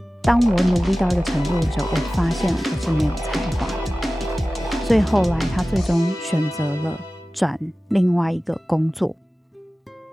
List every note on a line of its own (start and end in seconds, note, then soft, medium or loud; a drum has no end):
0.24 1.09 E1 loud
0.24 5.75 G4 medium
0.24 kick loud
0.24 closed hi-hat medium
0.41 closed hi-hat loud
0.41 closed hi-hat medium
0.59 snare loud
0.59 closed hi-hat medium
0.67 5.76 B4 medium
0.67 snare medium
0.76 kick loud
0.76 snare soft
0.76 closed hi-hat medium
0.76 closed hi-hat loud
0.85 snare soft
0.93 snare medium
0.93 closed hi-hat medium
1.10 1.61 E1 loud
1.10 5.76 E5 medium
1.10 kick medium
1.10 closed hi-hat loud
1.10 closed hi-hat medium
1.15 3.43 B5 medium
1.28 snare loud
1.28 closed hi-hat medium
1.45 snare soft
1.45 closed hi-hat loud
1.45 closed hi-hat medium
1.53 closed hi-hat soft
1.62 2.47 G1 loud
1.62 kick loud
1.62 closed hi-hat medium
1.62 closed hi-hat loud
1.79 closed hi-hat medium
1.79 open hi-hat medium
1.96 snare loud
1.96 closed hi-hat medium
2.05 snare medium
2.14 kick loud
2.14 closed hi-hat medium
2.14 open hi-hat medium
2.22 snare soft
2.31 snare loud
2.31 closed hi-hat medium
2.40 snare loud
2.40 snare soft
2.40 closed hi-hat medium
2.48 kick medium
2.48 snare loud
2.48 closed hi-hat medium
2.48 closed hi-hat loud
2.57 snare loud
2.57 closed hi-hat medium
2.66 snare loud
2.66 closed hi-hat medium
2.74 kick medium
2.82 2.99 B1 loud
2.82 snare medium
2.82 closed hi-hat medium
3.00 3.85 E1 loud
3.00 5.73 E4 medium
3.00 5.73 B4 medium
3.00 5.73 E5 medium
3.00 kick loud
3.00 closed hi-hat medium
3.17 closed hi-hat medium
3.33 5.76 A5 medium
3.33 snare loud
3.33 closed hi-hat medium
3.43 snare medium
3.52 kick loud
3.52 snare soft
3.52 closed hi-hat medium
3.60 snare soft
3.69 snare medium
3.69 closed hi-hat medium
3.85 4.37 E1 loud
3.85 kick medium
3.85 closed hi-hat medium
4.03 snare loud
4.03 closed hi-hat medium
4.21 snare soft
4.21 closed hi-hat medium
4.29 closed hi-hat soft
4.38 4.88 E1 loud
4.38 kick loud
4.38 closed hi-hat medium
4.55 closed hi-hat medium
4.55 open hi-hat medium
4.73 snare loud
4.73 closed hi-hat medium
4.81 snare medium
4.90 5.23 D2 loud
4.90 kick loud
4.90 closed hi-hat medium
4.90 open hi-hat medium
4.98 snare medium
5.07 closed hi-hat medium
5.07 closed hi-hat loud
5.16 snare soft
5.24 5.75 E1 loud
5.24 kick medium
5.24 closed hi-hat medium
5.41 snare loud
5.41 closed hi-hat medium
5.50 kick medium
5.59 snare medium
5.59 closed hi-hat medium
5.76 5.92 E1 loud
5.76 5.92 E4 medium
5.76 7.10 G4 medium
5.76 5.92 B4 medium
5.76 5.92 E5 medium
5.76 kick loud
5.76 crash medium
5.81 7.10 B4 medium
5.86 7.10 E5 medium
5.91 7.10 B5 medium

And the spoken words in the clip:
当我努力到一个程度的时候，我发现我是没有才华的。所以后来他最终选择了转另外一个工作。”